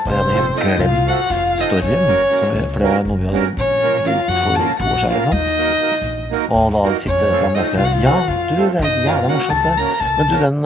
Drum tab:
SD |--o-ooooo-o-o-|--o-ooooo-o-o-|--o-ooooo-o-o-|-o-o-oo-o-ooo-|
BD |o---------o---|o---------o---|o---------o---|o---------o---|

SD |--o-ooooo-o-o-|--o-ooooo-o-o-|
BD |o---------o---|o---------o---|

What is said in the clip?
og jeg hadde helt glemt storyen, som vi, for det var noe vi hadde gjort for to år siden. liksom. Og da sitter et eller annet menneske her Ja, du, det er jævla morsomt, det. Men du, den